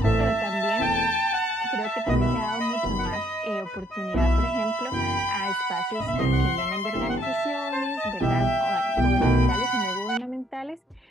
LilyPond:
<<
  \new Staff \with { instrumentName = "Violin" } { \time 4/4 \key b \phrygian \tempo 4 = 118 a''1 | b''2.~ b''8 r8 | b''1 | c'''2 a''2 |
g''2 b''2 | }
  \new Staff \with { instrumentName = "Bandoneon" } { \time 4/4 \key b \phrygian e''4. g''4 fis''4 e''8 | dis''16 e''8 fis''16 dis''16 e''8 fis''16 dis''4 b'8 dis''8 | e''4. g''4 fis''4 e''32 dis''32 e''16 | dis''16 fis''8 e''16 dis''16 e''8 fis''16 e''4 c''8 dis''8 |
e''4. g''4 fis''8~ \tuplet 3/2 { fis''8. r16 fis''8 } | }
  \new Staff \with { instrumentName = "Grand piano" } { \clef bass \time 4/4 \key b \phrygian <a,, a, e a c' a'>8 r4 <e,, e, e a c' a'>8 r2 | <b,, b, dis fis b fis'>8 r4 <fis,, fis, dis fis b fis'>8 r2 | <b,, b, e fis b fis'>8 r4 <fis,, fis, e fis b fis'>8 r4. r32 a,,32 ais,,32 b,,32 | <c, c e g c' g'>8 r4 <g,, g, e g c' g'>8 r2 |
<b,, b, e g b g'>8 r4 <b,, b, e g b g'>8 <b,, b, dis a b fis'>8 r4. | }
  \new Staff \with { instrumentName = "Upright bass" } { \clef bass \time 4/4 \key b \phrygian a,,16. r4 r32 e,,16. r2 r32 | b,,16. r4 r32 fis,,16. r2 r32 | b,,16. r4 r32 fis,,16. r4. r16 a,,32 ais,,32 b,,32 | c,16. r4 r32 g,,16. r2 r32 |
b,,16. r4 r32 b,,16. r32 b,,16. r4. r32 | }
>>